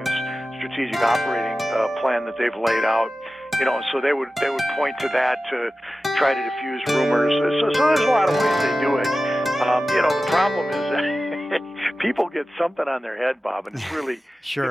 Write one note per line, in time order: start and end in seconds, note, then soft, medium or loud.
0.00 1.80 C3 soft
0.00 1.01 C5 medium
0.00 0.93 D5 soft
0.06 1.14 G5 medium
0.93 3.45 F4 soft
0.93 3.32 G4 soft
0.93 1.10 F5 medium
1.00 3.19 A4 soft
1.00 2.66 C5 soft
1.07 1.59 D5 soft
1.07 2.77 F5 soft
1.15 2.70 G5 medium
1.59 3.44 D5 medium
2.67 4.65 C5 medium
3.53 4.58 G5 medium
4.37 4.99 F5 medium
4.59 6.14 G5 medium
5.00 6.66 F5 medium
6.04 8.40 G4 medium
6.86 8.26 D3 soft
6.86 7.96 D5 medium
7.74 8.39 C5 medium
7.96 9.04 D5 medium
8.27 8.46 D3 soft
8.27 8.57 F3 soft
8.34 8.52 G3 soft
8.34 11.69 A3 soft
8.40 11.41 C4 soft
8.40 10.72 D4 soft
8.40 8.60 C5 medium
8.46 10.99 F4 soft
8.51 10.31 G4 soft
8.51 10.09 A4 medium
8.57 11.16 C3 soft
8.57 9.88 C5 medium
9.04 9.45 D5 medium
9.46 11.30 D5 medium
9.88 11.86 C5 medium
10.10 10.22 A4 medium
10.23 12.42 A4 soft
10.28 12.95 G3 soft
10.28 12.93 G4 medium
10.72 12.49 D4 soft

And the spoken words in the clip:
It's strategic operating uh, plan that they've laid out. You know, so they would they would point to that to try to diffuse rumors. So, so there's a lot of ways they do it. Um, you know, the problem is people get something on their head, Bob, and it's really sure.